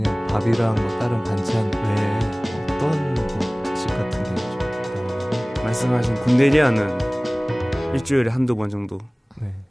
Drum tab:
CC |----------------|----------------|----------------|----------------|
HH |x-xx--xxx-xx-xxx|x-xx--xxx-xx--xx|x-xx-xxxxxxx--xx|x-xx--xxxxxx----|
SD |----o--o----o---|----o-------o---|----o-------o---|----o--o----o---|
T2 |----------------|----------------|----------------|--------------o-|
FT |----------------|----------------|----------------|---------------o|
BD |o-o---o-------o-|--o---o---o-----|o-o---o-------o-|--o---o---o-----|

CC |x---------------|
HH |----------------|
SD |----------------|
T2 |----------------|
FT |----------------|
BD |o---------------|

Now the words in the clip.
그냥 밥이랑 뭐 다른 반찬 외에 어떤 뭐 음. 특식 같은 게 좀 나오나요? 말씀하신 군대리아는 일주일에 한두 번 정도 네.